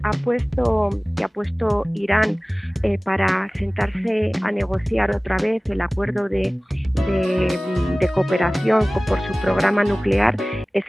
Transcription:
0.00 C#2
0.13 C#3, snare, clap, closed hi-hat
0.39 C#2, kick, closed hi-hat
0.52 D#2, kick
0.65 E2, kick, closed hi-hat
0.91 kick, closed hi-hat
1.06 E2
1.17 snare, clap, closed hi-hat
1.44 E2, closed hi-hat
1.70 muted fingered electric bass stroke, kick, closed hi-hat
1.85 E3
1.97 closed hi-hat
2.11 E2
2.23 E3, snare, clap, closed hi-hat
2.49 F#2, closed hi-hat
2.63 E2
2.76 F#2, kick, closed hi-hat
3.02 closed hi-hat
3.16 F#2
3.28 snare, clap, closed hi-hat
3.55 F#2, kick, closed hi-hat
3.81 muted fingered electric bass stroke, kick, closed hi-hat
3.95 F#3
4.08 closed hi-hat
4.22 F#2
4.34 F#3, snare, clap, closed hi-hat
4.60 B1, kick, closed hi-hat
4.74 A1, kick
4.86 B1, kick, closed hi-hat
5.12 kick, closed hi-hat
5.27 B1
5.39 snare, clap, closed hi-hat
5.65 B1, kick, closed hi-hat
5.91 muted fingered electric bass stroke, kick, closed hi-hat
6.06 B2
6.18 closed hi-hat
6.32 B1
6.44 B2, snare, closed hi-hat
6.71 C#2, closed hi-hat, mid tom
6.84 B1, floor tom
6.96 C#2 B3 D#4 E4 F#4 C#5 E5, kick, closed hi-hat
7.11 muted clean electric guitar stroke
7.23 B3 E4 F#4 D#5, closed hi-hat, tambourine
7.37 C#2 B3 D#4 E4 F#4 G#4 B4
7.49 muted clean electric guitar stroke, snare, clap, closed hi-hat, tambourine
7.63 B3 E4 F#4
7.75 C#2 B3 E4 F#4, kick, open hi-hat, tambourine
7.90 muted clean electric guitar stroke
8.02 D#5, muted fingered electric bass stroke, kick, closed hi-hat, tambourine
8.16 C#3, muted clean electric guitar stroke
8.28 B3 D#4 E4 F#4 C#5 E5, closed hi-hat, tambourine
8.42 C#2, muted clean electric guitar stroke
8.54 C#3 F#5, muted clean electric guitar stroke, snare, clap, closed hi-hat, tambourine
8.68 muted clean electric guitar stroke
8.81 C#2 B3 E4 F#4 G#5, kick, open hi-hat, tambourine
8.95 F#1, muted clean electric guitar stroke, kick
9.07 G#1 B3 D#4 F#4 G#4 D#5, kick, closed hi-hat, tambourine
9.21 muted clean electric guitar stroke
9.33 B3 D#4 F#4, kick, closed hi-hat, tambourine
9.47 G#1 B3 D#4 F#4 G#4 D#5
9.59 muted clean electric guitar stroke, snare, clap, closed hi-hat, tambourine
9.73 B3 D#4 F#4
9.85 G#1 B3 D#4 F#4, open hi-hat, tambourine
10.00 muted clean electric guitar stroke
10.12 muted fingered electric bass stroke, kick, closed hi-hat, tambourine
10.26 G#2, muted clean electric guitar stroke
10.38 B3 D#4 F#4 G#4 C#5, closed hi-hat, tambourine
10.53 G#1, muted clean electric guitar stroke

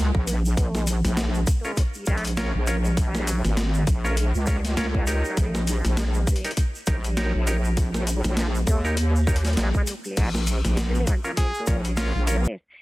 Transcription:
Already playing: C#2
0.15 A#1, kick
0.27 closed hi-hat, shaker
0.45 shaker
0.57 A#1, kick, closed hi-hat, shaker
0.75 snare, shaker
0.87 closed hi-hat, shaker
1.04 A#1, snare, closed hi-hat, shaker
1.17 snare, closed hi-hat, shaker
1.34 shaker
1.47 kick, closed hi-hat, shaker
1.64 C#4 F4 A#4 C#5, shaker
1.77 kick, closed hi-hat, shaker
1.94 shaker
2.06 A#1 C#4 F4 A#4 C#5, kick, closed hi-hat, shaker
2.17 closed hi-hat
2.24 closed hi-hat, shaker
2.27 closed hi-hat
2.37 C#4 F4 A#4 C#5, snare, closed hi-hat, shaker
2.55 A#1
2.67 C#4 F4 A#4 C#5, closed hi-hat, shaker
2.85 shaker
2.97 kick, closed hi-hat, shaker
3.15 snare, shaker
3.27 closed hi-hat, shaker
3.45 G#1, snare, closed hi-hat, shaker
3.57 snare, closed hi-hat, shaker
3.74 shaker
3.87 A#1, kick, closed hi-hat, shaker
4.04 C#4 F4 A#4 C#5, shaker
4.17 closed hi-hat, shaker
4.34 C#2, shaker
4.47 C#4 F4 A#4 C#5, kick, closed hi-hat, shaker
4.65 snare, closed hi-hat, shaker
4.77 C#2 C#4 F4 A#4 C#5, snare, closed hi-hat, shaker
4.95 kick
5.07 D#4 G4 A#4 C#5, closed hi-hat, shaker
5.25 shaker
5.37 A#1, kick, closed hi-hat, shaker
5.55 snare, shaker
5.67 closed hi-hat, shaker
5.85 A#1, snare, closed hi-hat, shaker
5.97 snare, closed hi-hat, shaker
6.14 shaker
6.27 kick, closed hi-hat, shaker
6.36 closed hi-hat
6.44 D#4 G4 A#4 C#5, closed hi-hat, shaker
6.51 closed hi-hat
6.57 kick, closed hi-hat, shaker
6.75 shaker
6.87 A#1 D#4 G4 A#4 C#5, kick, closed hi-hat, shaker
7.04 closed hi-hat, shaker
7.17 D#4 G4 A#4 C#5, snare, closed hi-hat, shaker
7.34 A#1
7.47 D#4 G4 A#4 C#5, closed hi-hat, shaker
7.64 shaker
7.77 kick, closed hi-hat, shaker
7.94 snare, shaker
8.07 closed hi-hat, shaker
8.24 A#1, snare, closed hi-hat, shaker
8.37 snare, closed hi-hat, shaker
8.55 shaker
8.67 D#2, kick, closed hi-hat, shaker
8.85 D#4 G4 A#4 C#5, shaker
8.97 closed hi-hat, shaker
9.16 shaker
9.27 D#4 G4 A#4 C#5, kick, shaker
9.36 closed hi-hat
9.45 snare, closed hi-hat, shaker
9.47 closed hi-hat
9.53 closed hi-hat
9.57 A#1, snare, closed hi-hat, shaker
9.74 kick, shaker
9.87 closed hi-hat, shaker
10.04 shaker
10.17 A#1, kick, closed hi-hat, crash, shaker
10.35 snare, shaker
10.47 closed hi-hat, shaker
10.65 A#1, snare, closed hi-hat, shaker
10.77 snare, closed hi-hat, shaker
10.95 shaker
11.07 kick, closed hi-hat, shaker
11.24 C#4 F4 A#4 C#5, shaker
11.37 G#4, kick, closed hi-hat, shaker
11.54 shaker
11.67 A#1 C#4 F4 A#4 C#5, kick, closed hi-hat, shaker
11.85 closed hi-hat, shaker
11.97 C#4 F4 A#4 C#5, snare, closed hi-hat, shaker
12.15 A#1
12.27 C#4 F4 A#4 C#5, closed hi-hat, shaker
12.44 shaker

